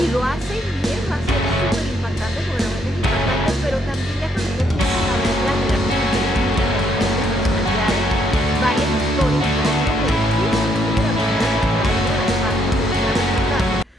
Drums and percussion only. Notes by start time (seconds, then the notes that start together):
0.41 crash
0.84 snare, crash
1.29 kick, crash
1.72 snare, crash
2.17 crash
2.59 snare, crash
3.04 kick, crash
3.48 snare, crash
3.94 crash
4.37 snare
4.60 mid tom
4.70 floor tom
4.81 kick, crash
5.02 crash
5.25 snare, crash
5.47 crash
5.69 kick, crash
5.91 crash
6.13 snare, crash
6.36 kick, crash
6.57 kick, crash
6.79 crash
7.01 snare, crash
7.23 crash
7.45 kick, crash
7.67 crash
7.88 snare, crash
8.11 kick, crash
8.33 kick, crash
8.55 crash
8.78 snare, crash
9.00 crash
9.21 kick, crash
9.44 crash
9.65 snare, crash
9.87 kick, crash
10.08 kick, crash
10.31 crash
10.53 snare, crash
10.75 crash
10.97 kick, crash
11.19 crash
11.40 snare, crash
11.63 kick, crash
11.85 kick, crash
12.07 crash
12.28 snare, crash
12.50 crash
12.72 kick, crash
12.94 crash
13.15 snare, crash
13.38 kick, crash
13.59 kick, crash